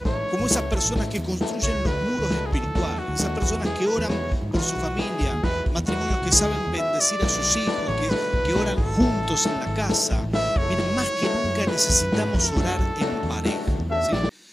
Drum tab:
CC |----------------|----------------|----------------|----------------|
HH |x-x-x-x-x-x-x-x-|x-x-x-x-x-x-x-x-|x-x-x-x-x-x-xxx-|x-x-x-x-x-x-----|
SD |o---o---o---o---|o---o---o---o---|o---o---o-o-o---|o---o---o-o-----|
BD |o-----o-o-----o-|o-----o-o-----o-|------o-o-----o-|o-o---o-o-------|

CC |x---------------|----------------|----------------|----------------|
HH |--x-x-x-x-x-x-xx|xxx-x-x-x-x-x-xx|x-x-x-x-x-x-x-xx|x-x-x-x-x-x-----|
SD |o---o---o-o-o---|o---o---o---o---|o---o---o-o-o---|o---o---o-----oo|
BD |o---------o---o-|o---------o---o-|----------o---o-|o-o-------o-----|